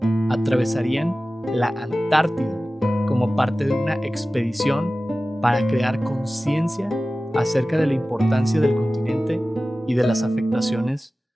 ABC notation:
X:1
M:3/4
L:1/8
Q:1/4=66
K:Am
V:1 name="Nylon-string guitar"
E3 G A2 | B2 c2 B2 | c3 G A2 | ^F ^G A2 ^d2 |]
V:2 name="Nylon-string guitar"
A,, C E C E, C | ^G,, D E D ^G, D | A,, C E C E, C | A,, B, ^D B, A, B, |]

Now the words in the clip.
atravesarían la Antártida como parte de una expedición para crear conciencia acerca de la importancia del continente y de las afectaciones